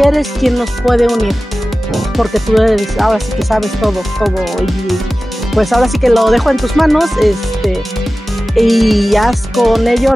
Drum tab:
HH |x-x-o-x-x-o-o-x-x-x-oxx-x-x-o-x-|x-x-o-x-x-o-o-x-x-x-oxx-x-x-o-x-|x-x-o-x-x-o-o-x-x-x-oxx-x-x-o-x-|x-x-o-x-x-o-o-x-x-x-oxx-x-x-o-x-|
SD |------o-o---------------o-------|--------o-------------o-o-------|------o-o---------------o-------|--------o-------------o-o-------|
BD |o-------o-------o-------o-------|o-------o-------o-------o-------|o-------o-------o-------o-------|o-------o-------o-------o-------|

HH |x-x-o-x-x-o-o-x-x-x-oxx-x-x-o-x-|x-x-o-x-x-o-o-x-x-x-oxx-x-x-o-x-|
SD |------o-o---------------o-------|--------o-------------o-o-------|
BD |o-------o-------o-------o-------|o-------o-------o-------o-------|